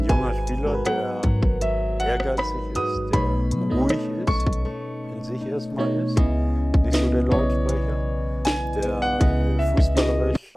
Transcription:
0.00 0.12 A2 medium
0.00 0.09 G#3 medium
0.00 0.85 G#3 medium
0.00 0.11 C#4 medium
0.00 0.17 C#4 medium
0.00 0.12 D#4 medium
0.00 0.11 B4 medium
0.00 0.12 E5 medium
0.08 0.82 G#1 loud
0.08 0.48 G#2 medium
0.08 3.13 G#2 medium
0.08 0.48 G#3 medium
0.08 0.48 F#4 medium
0.08 0.49 B4 medium
0.08 0.88 G#5 loud
0.08 kick loud
0.08 closed hi-hat medium
0.47 closed hi-hat medium
0.65 1.70 G#2 medium
0.65 1.70 G#3 medium
0.65 1.70 F#4 medium
0.65 0.74 A#4 medium
0.74 1.74 B4 medium
0.85 1.23 F#3 medium
0.85 3.89 B3 medium
0.85 1.58 F#5 medium
0.85 cross-stick loud
0.85 closed hi-hat medium
1.23 1.42 G#2 loud
1.23 1.61 F#3 medium
1.23 kick medium
1.23 closed hi-hat medium
1.43 2.77 G#1 loud
1.43 kick medium
1.61 3.89 F#3 medium
1.61 2.01 E5 medium
1.61 closed hi-hat medium
2.00 2.39 F#5 loud
2.00 closed hi-hat medium
2.20 cross-stick loud
2.37 3.90 D#4 medium
2.37 2.77 B5 loud
2.37 cross-stick loud
2.37 closed hi-hat medium
2.75 3.01 G#2 medium
2.75 2.96 G#2 medium
2.75 3.01 G#3 medium
2.75 3.02 F#4 medium
2.75 3.02 B4 medium
2.75 3.15 D#6 loud
2.75 closed hi-hat medium
2.95 3.13 G#1 loud
3.12 3.53 B1 loud
3.12 3.52 B2 medium
3.12 6.17 B2 medium
3.12 3.52 A3 medium
3.12 3.52 D#4 medium
3.12 3.53 C#5 medium
3.12 4.31 B5 loud
3.12 kick loud
3.12 closed hi-hat medium
3.51 3.72 F#3 loud
3.51 closed hi-hat medium
3.70 3.89 B1 medium
3.70 4.74 B2 medium
3.70 4.74 A3 medium
3.70 4.74 D#4 medium
3.70 4.75 D#5 medium
3.89 4.26 A3 medium
3.89 6.93 C#4 medium
3.89 5.41 D#4 medium
3.89 cross-stick loud
3.89 closed hi-hat medium
4.27 4.46 B1 loud
4.27 4.64 A3 medium
4.27 5.37 C#6 loud
4.27 kick medium
4.27 closed hi-hat soft
4.40 closed hi-hat soft
4.47 4.65 B1 loud
4.47 kick medium
4.53 closed hi-hat medium
4.65 6.24 A3 medium
5.41 7.72 D#4 medium
5.78 6.04 B2 medium
5.78 6.05 A3 medium
5.78 6.05 D#4 medium
5.78 6.06 C#5 loud
6.16 6.72 C#2 loud
6.16 6.68 C#3 medium
6.16 9.20 C#3 medium
6.16 6.69 B3 medium
6.16 6.69 E4 medium
6.16 6.70 D#5 medium
6.16 kick loud
6.16 closed hi-hat medium
6.74 7.29 C#2 loud
6.74 kick loud
6.92 7.18 C#3 medium
6.92 7.19 B3 medium
6.92 8.83 B3 medium
6.92 7.19 E4 medium
6.92 7.19 D#5 loud
6.92 snare loud
6.92 closed hi-hat medium
7.30 9.17 B1 loud
7.30 8.34 C#3 medium
7.30 8.34 B3 medium
7.30 8.35 E4 medium
7.30 8.49 C#5 medium
7.30 7.38 D5 medium
7.30 kick medium
7.39 8.38 D#5 medium
7.69 10.37 E3 medium
7.69 closed hi-hat medium
8.45 9.04 G#5 loud
8.45 snare loud
8.45 closed hi-hat medium
8.83 9.96 B3 medium
8.83 closed hi-hat medium
9.02 9.61 F#5 loud
9.20 9.76 C#2 loud
9.20 9.72 C#3 medium
9.20 10.37 C#3 medium
9.20 9.72 B3 medium
9.20 9.73 E4 medium
9.20 9.73 D#5 medium
9.20 kick loud
9.20 closed hi-hat medium
9.59 9.98 E5 medium
9.78 10.32 C#2 loud
9.78 kick loud
9.95 10.22 C#3 medium
9.95 10.22 B3 medium
9.95 10.37 B3 medium
9.95 10.23 E4 medium
9.95 10.23 G#4 medium
9.95 10.37 D#5 medium
9.95 snare loud
9.95 closed hi-hat medium
10.34 10.37 C#3 medium

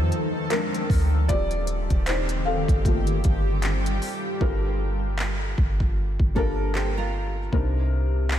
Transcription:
0.00 0.12 F2 loud
0.00 0.48 D#3 medium
0.00 0.49 F3 medium
0.00 0.47 G3 medium
0.00 0.48 A3 medium
0.00 0.51 C4 medium
0.00 0.53 D#4 medium
0.00 0.53 G4 loud
0.00 0.49 A4 medium
0.00 0.53 A4 medium
0.00 0.54 B4 medium
0.00 0.53 C5 loud
0.12 closed hi-hat medium
0.50 1.25 G#3 medium
0.50 1.26 C4 medium
0.50 1.26 D4 medium
0.50 1.25 A#4 loud
0.50 clap loud
0.50 closed hi-hat medium
0.75 closed hi-hat medium
0.90 1.28 D2 loud
0.90 kick loud
0.90 open hi-hat medium
1.29 1.89 D#1 loud
1.29 2.84 D#3 medium
1.29 2.42 G3 medium
1.29 2.83 C4 medium
1.29 2.42 C4 medium
1.29 2.43 F4 medium
1.29 2.83 G4 medium
1.29 2.04 G4 medium
1.29 2.09 D5 loud
1.29 kick loud
1.29 closed hi-hat medium
1.51 closed hi-hat soft
1.67 closed hi-hat medium
1.90 2.66 D#1 loud
1.90 kick medium
1.90 closed hi-hat medium
2.06 2.44 D#4 medium
2.06 2.43 C5 loud
2.06 clap loud
2.06 closed hi-hat medium
2.29 closed hi-hat medium
2.45 3.59 A4 medium
2.45 3.59 F5 loud
2.68 3.22 G1 loud
2.68 kick loud
2.68 closed hi-hat medium
2.84 4.39 G3 medium
2.84 3.98 A3 medium
2.84 3.98 A#3 medium
2.84 4.39 F4 medium
2.84 3.99 F4 medium
2.84 4.39 G4 medium
2.84 4.39 A4 medium
2.84 kick loud
2.84 closed hi-hat medium
3.07 closed hi-hat soft
3.24 3.99 G1 loud
3.24 kick medium
3.24 closed hi-hat medium
3.62 clap loud
3.62 closed hi-hat medium
3.86 closed hi-hat medium
4.02 open hi-hat medium
4.40 5.54 G1 loud
4.40 5.77 G3 medium
4.40 5.77 D4 medium
4.40 5.77 F4 medium
4.40 5.77 A4 medium
4.40 5.77 A#4 loud
4.40 kick loud
5.19 clap loud
5.58 6.17 G1 loud
5.58 kick medium
5.80 kick medium
6.20 7.49 G1 loud
6.20 kick medium
6.35 7.38 G3 medium
6.35 7.38 D4 medium
6.35 6.73 D4 medium
6.35 7.38 F4 medium
6.35 6.73 A4 medium
6.35 7.39 A4 medium
6.35 7.39 A#4 medium
6.35 kick medium
6.75 6.97 G4 medium
6.75 6.96 C5 medium
6.75 clap loud
6.97 7.50 F4 medium
6.97 7.50 A#4 medium
7.52 8.38 C2 loud
7.52 8.38 C3 medium
7.52 8.38 C4 medium
7.52 8.38 D4 medium
7.52 8.38 D#4 medium
7.52 8.38 A#4 medium
7.52 kick loud
8.31 clap loud

